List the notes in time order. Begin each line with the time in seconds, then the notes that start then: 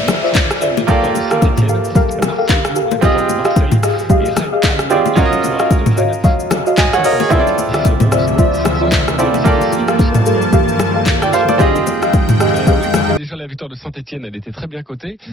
Already playing: C4 E4 F4 A4 C5 D5 E5, downlifter
0.08 cross-stick, high bongo, low bongo, low conga, shaker
0.24 F4 C5 D5 E5
0.35 kick, clap, high bongo, shaker
0.51 cross-stick, shaker
0.61 F4 C5 D5 E5, shaker
0.77 low bongo, shaker
0.87 A#3 F4 G4 A4 A#4 D5 F5, kick, low conga, shaker
1.04 high bongo, shaker
1.15 low bongo, shaker
1.31 G4 A4 A#4 F5, cross-stick, shaker
1.42 kick, high bongo, shaker
1.58 mid tom, low bongo, shaker
1.69 G4 A4 A#4 F5, shaker
1.84 shaker
1.95 G4 A4 A#4 F5, kick, low conga, shaker
2.11 shaker
2.22 cross-stick, high bongo, low bongo, low conga, shaker
2.38 G4 A4 A#4 F5
2.49 kick, clap, high bongo, shaker
2.65 cross-stick, shaker
2.76 G4 A4 A#4 F5, shaker
2.91 low bongo, shaker
3.01 C4 F4 G4 G#4 D#5 F5, kick, low conga, shaker
3.18 high bongo, shaker
3.29 low bongo, shaker
3.45 G4 G#4 D#5 F5, cross-stick, shaker
3.56 kick, high bongo, shaker
3.72 mid tom, low bongo, shaker
3.83 G4 G#4 D#5 F5, cross-stick, shaker
3.99 shaker
4.10 G4 G#4 D#5 F5, kick, low conga, shaker
4.25 shaker
4.37 cross-stick, high bongo, low bongo, low conga, shaker
4.52 G4 G#4 D#5 F5
4.63 kick, clap, high bongo, shaker
4.79 cross-stick, shaker
4.90 C4 F4 G4 G#4 D5 D#5 F5, shaker
5.06 low bongo, shaker
5.15 C#4 F4 F#4 A#4 C#5 D#5 F5, kick, low conga, shaker
5.26 D#5
5.33 high bongo, shaker
5.44 low bongo, shaker
5.59 F#4 C#5 D#5 F5, cross-stick, shaker
5.71 kick, high bongo, shaker
5.86 mid tom, low bongo, shaker
5.97 F#4 C#5 D#5 F5, shaker
6.13 shaker
6.24 F#4 C#5 D#5 F5, kick, low conga, shaker
6.40 shaker
6.51 cross-stick, high bongo, low bongo, low conga, shaker
6.66 F#4 C#5 D#5 F5, shaker
6.78 D#5 G#5, kick, clap, high bongo, shaker
6.93 C#5 F#5, cross-stick, shaker
7.04 F#4 A#4 C#5 D#5 F5, open hi-hat, shaker
7.20 G#4 C#5, low bongo, shaker
7.29 D2 C3 F3 C4 E4 F4 A4 C5 C#5 D5 E5, kick, low conga, shaker
7.39 D5
7.47 high bongo, shaker
7.58 low bongo, shaker
7.74 F4 C5 D5 E5, cross-stick, shaker
7.85 kick, high bongo, shaker
8.00 mid tom, low bongo, shaker
8.12 F4 C5 D5 E5, cross-stick, shaker
8.27 shaker
8.38 F4 C5 D5 E5, kick, low conga, shaker
8.54 shaker
8.65 cross-stick, high bongo, low bongo, low conga, shaker
8.81 F4 C5 D5 E5
8.92 kick, clap, high bongo, shaker
9.08 cross-stick, shaker
9.18 C4 E4 F4 A4 C5 D5 E5, shaker
9.34 low bongo, shaker
9.44 G2 F3 A#3 F4 G4 A4 A#4 D5 F5 A5, kick, low conga, shaker
9.61 high bongo, shaker
9.72 low bongo, shaker
9.88 G4 A4 A#4 F5, cross-stick, shaker
9.99 kick, high bongo, shaker
10.14 mid tom, low bongo, shaker
10.26 G4 A4 A#4 F5, shaker
10.42 shaker
10.53 G4 A4 A#4 F5, kick, low conga, shaker
10.68 shaker
10.79 cross-stick, high bongo, low bongo, low conga, shaker
10.95 G4 A4 A#4 F5
11.06 kick, clap, high bongo, shaker
11.22 D5 G5, cross-stick, shaker
11.33 G4 A4 A#4 C5 F5, shaker
11.49 A4 D5, low bongo, shaker
11.58 F2 D#3 G#3 C4 F4 G4 G#4 D#5 F5 G5, kick, low conga, shaker
11.75 high bongo, shaker
11.87 low bongo, shaker
12.02 G4 G#4 D#5 F5, cross-stick, shaker
12.13 kick, high bongo, shaker
12.29 mid tom, low bongo, shaker
12.40 G4 G#4 D#5 F5, cross-stick, shaker
12.56 shaker
12.67 G4 G#4 D#5 F5, kick, low conga, shaker
12.83 shaker
12.94 cross-stick, high bongo, low bongo, low conga, shaker
13.09 G4 G#4 D#5 F5